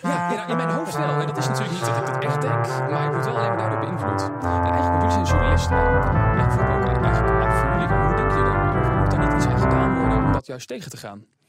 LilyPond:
\new Staff \with { instrumentName = "Pipe organ" } { \clef bass \time 3/4 \key c \mixolydian \tempo 4 = 69 << { f8 e8 d8 c8 bes,16 c16 d16 bes,16 | c16 d16 c16 bes,16 a,8 g,8 f,4 | c''8 b'8 a'8 g'8 f'16 g'16 a'16 f'16 | g'16 a'16 g'16 f'16 e'8 d'8 c'4 | } \\ { r2. | r2. | <e,, e,>8 <f,, f,>16 <g,, g,>16 <a,, a,>16 <b,, b,>16 <c, c>16 <b,, b,>16 <a,, a,>4 | <g,, g,>4 <b,, b,>16 <g,, g,>16 <a,, a,>16 <b,, b,>16 <c, c>8 <a,, a,>16 <g,, g,>16 | } >> }